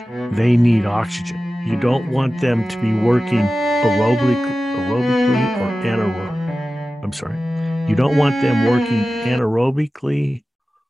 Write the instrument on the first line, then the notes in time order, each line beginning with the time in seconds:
cello
0.09 B2
0.32 F#3
0.52 F3
0.72 F#3
0.91 F3
1.70 C#3
1.90 F3
2.08 D#3
2.31 F3
2.51 F#3
3.38 D4
4.18 C#4
4.97 B3
5.34 A3
5.55 G3
5.69 F#3
6.28 E3
6.47 D3
7.24 E3
8.09 C#4
8.66 B3
8.83 A#3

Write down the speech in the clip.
they need oxygen. You don't want them to be working aerobically, aerobically or anaerob. I'm sorry. You don't want them working anaerobically